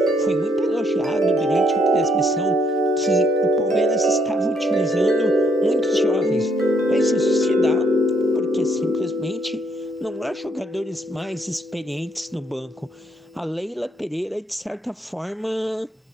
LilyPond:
\new Staff \with { instrumentName = "Vibraphone" } { \time 6/8 \key e \minor \tempo 4. = 52 << { <a' c''>4. <a' d''>16 <c'' e''>16 <e'' g''>16 <d'' fis''>16 <c'' e''>8 | <d'' fis''>4. <b' d''>4 <cis'' e''>16 <d'' fis''>16 | <c'' e''>8. <b' d''>16 <a' c''>16 <fis' a'>16 <g' b'>4 <fis' a'>8 | <a' c''>8 <g' b'>16 <e' g'>16 <fis' a'>8 <c' fis'>4. |
<e' b'>2.~ | <e' b'>2. | } \\ { d'16 e'16 g'16 e'16 g'16 e'16 g'16 e'16 g'16 e'16 fis'16 e'16 | d'16 fis'16 a'16 fis'16 a'16 fis'16 a'16 fis'16 a'16 fis'16 g'16 fis'16 | d'16 d'16 g'16 d'16 g'16 d'8 d'16 g'16 d'16 e'16 d'16 | a16 c'16 e'16 c'16 e'16 c'16 e'16 c'16 e'16 c'16 d'16 c'16 |
r2. | r2. | } >> }